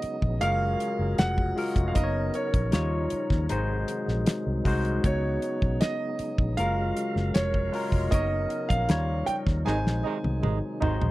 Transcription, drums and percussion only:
0.02 closed hi-hat medium
0.22 kick medium
0.41 closed hi-hat loud
0.80 closed hi-hat medium
1.18 snare loud
1.18 closed hi-hat medium
1.38 kick medium
1.58 open hi-hat medium
1.76 kick loud
1.76 closed hi-hat medium
1.95 kick loud
1.95 closed hi-hat loud
2.34 closed hi-hat medium
2.54 kick loud
2.54 closed hi-hat medium
2.72 snare loud
2.72 closed hi-hat medium
3.10 closed hi-hat medium
3.30 kick medium
3.30 snare soft
3.49 closed hi-hat loud
3.88 closed hi-hat medium
4.08 snare soft
4.26 snare loud
4.26 closed hi-hat medium
4.65 kick loud
4.65 open hi-hat medium
4.85 closed hi-hat soft
5.04 kick loud
5.04 closed hi-hat loud
5.42 closed hi-hat medium
5.62 kick medium
5.81 snare loud
5.81 closed hi-hat medium
6.19 closed hi-hat medium
6.38 kick loud
6.58 closed hi-hat loud
6.97 closed hi-hat medium
7.17 snare soft
7.35 snare loud
7.35 closed hi-hat medium
7.54 kick medium
7.74 open hi-hat medium
7.92 kick medium
8.12 kick loud
8.12 closed hi-hat loud
8.50 closed hi-hat medium
8.70 kick medium
8.70 closed hi-hat medium
8.89 snare loud
8.89 closed hi-hat medium
9.27 closed hi-hat medium
9.47 kick medium
9.47 snare soft
9.67 snare medium
9.87 snare medium
10.24 high tom medium
10.43 mid tom medium
10.82 floor tom loud
11.02 floor tom medium

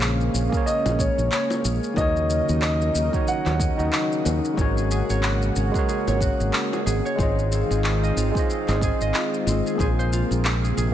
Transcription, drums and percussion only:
0.01 clap medium
0.01 shaker soft
0.21 shaker soft
0.35 shaker medium
0.53 kick loud
0.53 shaker soft
0.67 shaker soft
0.86 high bongo medium
0.86 shaker soft
0.99 kick loud
0.99 shaker medium
1.19 shaker soft
1.32 clap loud
1.32 shaker soft
1.50 high bongo medium
1.50 shaker soft
1.65 shaker medium
1.84 shaker soft
1.96 kick loud
1.96 high bongo soft
1.96 shaker soft
2.16 shaker soft
2.30 shaker medium
2.49 shaker soft
2.62 clap medium
2.62 shaker soft
2.81 shaker soft
2.95 shaker medium
3.13 kick loud
3.13 shaker soft
3.28 shaker soft
3.46 clap soft
3.46 high bongo medium
3.46 shaker soft
3.60 kick loud
3.60 shaker medium
3.79 shaker soft
3.93 clap medium
3.93 shaker soft
4.12 shaker soft
4.25 high bongo medium
4.25 shaker medium
4.45 shaker soft
4.57 kick loud
4.57 high bongo soft
4.57 shaker soft
4.78 shaker soft
4.91 shaker medium
5.10 shaker soft
5.23 clap medium
5.23 shaker soft
5.42 shaker soft
5.56 shaker medium
5.74 kick loud
5.74 shaker soft
5.89 shaker soft
6.08 high bongo medium
6.08 shaker soft
6.21 kick loud
6.21 shaker medium
6.40 shaker soft
6.53 clap loud
6.53 shaker soft
6.73 high bongo medium
6.73 shaker soft
6.87 shaker medium
7.06 shaker soft
7.19 kick loud
7.19 high bongo soft
7.19 shaker soft
7.39 shaker soft
7.52 shaker medium
7.71 shaker soft
7.84 clap medium
7.84 shaker soft
8.04 shaker soft
8.18 shaker medium
8.35 kick loud
8.35 shaker soft
8.50 shaker soft
8.68 clap soft
8.68 high bongo medium
8.68 shaker soft
8.81 kick loud
8.81 shaker medium
9.01 shaker soft
9.14 clap medium
9.14 shaker soft
9.34 shaker soft
9.47 high bongo soft
9.47 shaker medium
9.67 shaker soft
9.79 kick loud
9.79 high bongo soft
9.79 shaker soft
9.99 shaker soft
10.13 shaker medium
10.32 shaker soft
10.45 clap medium
10.45 shaker soft
10.64 shaker soft
10.78 shaker medium

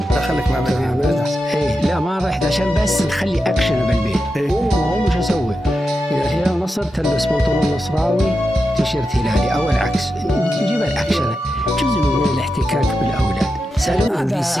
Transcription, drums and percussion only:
0.10 kick loud
0.10 crash loud
0.10 tambourine loud
0.29 snare soft
0.45 kick loud
0.45 snare soft
0.45 ride medium
0.45 tambourine medium
0.68 snare loud
0.68 ride medium
0.68 tambourine loud
1.03 kick loud
1.03 ride medium
1.03 tambourine medium
1.25 ride medium
1.25 tambourine loud
1.61 ride medium
1.61 tambourine medium
1.82 snare loud
1.82 ride medium
1.82 tambourine medium
2.20 ride medium
2.20 tambourine medium
2.41 ride medium
2.41 tambourine loud
2.59 snare soft
2.76 kick medium
2.76 snare soft
2.76 ride medium
2.76 tambourine medium
2.98 snare loud
2.98 ride medium
2.98 tambourine loud
3.34 kick medium
3.34 ride medium
3.34 tambourine medium
3.56 kick loud
3.56 ride medium
3.56 tambourine loud
3.92 kick medium
3.92 ride medium
3.92 tambourine medium
4.13 snare loud
4.13 ride medium
4.13 tambourine medium
4.49 kick medium
4.49 ride medium
4.49 tambourine medium
4.62 snare soft
4.70 kick loud
4.70 ride medium
4.70 tambourine loud
4.91 snare soft
5.06 kick loud
5.06 snare soft
5.06 ride medium
5.06 tambourine medium
5.29 snare loud
5.29 ride medium
5.29 tambourine loud
5.64 kick loud
5.64 tambourine soft
5.64 crash medium
5.87 ride medium
5.87 tambourine loud
6.23 ride medium
6.23 tambourine medium
6.45 snare loud
6.45 ride medium
6.45 tambourine medium
6.82 ride medium
6.82 tambourine medium
6.93 snare soft
7.04 ride medium
7.04 tambourine loud
7.23 snare soft
7.39 kick loud
7.39 ride medium
7.39 tambourine soft
7.62 snare loud
7.62 ride medium
7.62 tambourine medium
7.97 kick medium
7.97 ride medium
7.97 tambourine medium
8.19 kick loud
8.19 ride medium
8.19 tambourine medium
8.55 kick medium
8.55 ride medium
8.55 tambourine medium
8.77 snare loud
8.77 ride medium
8.77 tambourine medium
9.14 kick medium
9.14 open hi-hat soft
9.14 ride medium
9.14 tambourine medium
9.26 snare soft
9.36 kick loud
9.36 hi-hat pedal medium
9.36 ride medium
9.36 tambourine loud
9.55 snare soft
9.71 kick loud
9.71 snare soft
9.71 ride medium
9.71 tambourine medium
9.94 snare loud
9.94 ride medium
9.94 tambourine loud
10.29 kick loud
10.29 ride medium
10.29 tambourine medium
10.51 ride medium
10.51 tambourine loud
10.88 ride medium
10.88 tambourine medium
11.09 snare loud
11.09 ride medium
11.09 tambourine medium
11.45 ride medium
11.45 tambourine medium
11.58 snare soft
11.68 ride medium
11.68 tambourine loud
12.03 kick medium
12.03 snare soft
12.03 ride medium
12.03 tambourine medium
12.24 snare loud
12.24 ride medium
12.24 tambourine loud
12.61 kick medium
12.61 ride medium
12.61 tambourine medium
12.83 kick loud
12.83 ride medium
12.83 tambourine medium
13.19 kick medium
13.19 ride medium
13.19 tambourine medium
13.41 snare loud
13.41 ride medium
13.41 tambourine medium
13.77 kick medium
13.77 ride medium
13.77 tambourine medium
13.89 snare soft
13.98 kick loud
13.98 ride medium
13.98 tambourine loud

